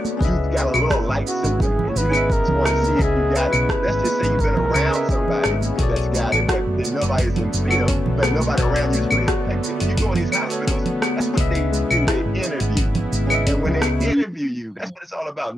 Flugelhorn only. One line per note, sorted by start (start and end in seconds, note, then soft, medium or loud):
1.28 1.60 F#4 medium
1.62 1.90 G#4 medium
1.89 1.99 C#5 medium
1.97 2.34 B4 loud
2.32 3.04 A#4 loud
3.02 3.38 G#4 loud
3.37 3.71 B4 medium
3.71 4.42 B4 loud
4.41 5.09 A#4 medium
5.10 5.59 G#4 medium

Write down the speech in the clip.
you've got a little light symptom and you just want to see if you got it. Let's just say you've been around somebody that's got it, but then nobody's in, you know, but nobody around you is really infected. When you go in these hospitals, that's what they do. They interview you. And when they mm. interview you, that's what it's all about.